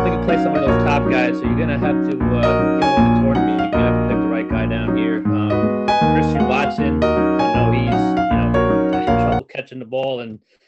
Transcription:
Already playing: A#1 A#2 F#4 A#4 C#5 F#5
0.28 F#3 C#4 D#4 F5
0.55 D#5
0.66 A#1 F#4 A#4 C#5
1.05 F#3 C#4 D#4
1.44 A#1
1.82 F#3 C#4 D#4
2.20 A#1
2.43 F#4 A#4 D#5
2.59 F#3 C#4 D#4
2.82 C#5 G#5
2.97 A#1 A#2
3.35 F#3 C#4 D#4 F#5
3.59 F5
3.73 A#1 F#4 A#4 D#5
4.11 F#3 C#4 D#4
4.50 A#1
4.87 F#3 C#4 D#4
5.25 G#2
5.50 F#4 B4 D#5
5.62 G#3 B3 F#4
5.88 B4 D#5 G#5
6.01 D#2 D#3
6.34 F5
6.39 G#3 B3 F#4 F#5
6.63 F5
6.78 D#2
7.02 F#4 A#4 D#5
7.16 F#3 C#4 D#4
7.39 C#5 G#5
7.54 A#1 A#2
7.87 F5
7.92 F#3 C#4 D#4 F#5
8.17 F5
8.31 A#1
8.54 F#4 A#4 C#5
8.69 F#3 C#4 D#4
8.93 F#5
9.07 A#1 A#4 C#5 F5
9.32 F#5

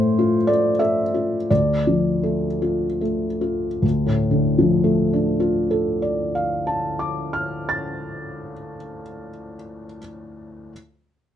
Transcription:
Already playing: A2 A3 C5
0.19 F4
0.47 A3 D5
0.79 A4 E5
1.14 F4
1.50 D2 D5
1.87 F3
2.23 A3
2.62 F4
3.01 A3
3.41 F4
3.82 D2
4.06 A2
4.31 D3
4.58 F3
4.84 A3
5.13 D4
5.40 F4
5.71 A4
6.02 D5
6.35 F5
6.67 A5
6.99 D6
7.33 F6
7.69 A6

